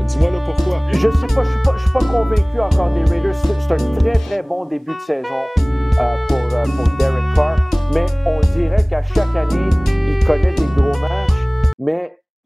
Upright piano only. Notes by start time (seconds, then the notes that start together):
0.92 D3 F#3 A3 C#4
1.99 D3 F#3 A3 C#4
2.71 D3 F#3 A3 C#5
3.77 D3 F#3 A3 B3
5.56 D3 F#3 A3 C#4
6.63 D3 F#3 A3 C#4
9.49 E3 G3 A#3 C#4
10.56 E3 G3 A#3 E4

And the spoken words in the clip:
Dis-moi le pourquoi. Je sais pas, je suis pas, je suis pas convaincu encore des Raiders. C'est un très, très bon début de saison euh, pour, euh, pour Derek Carr, mais on dirait qu'à chaque année, il connaît des gros matchs, mais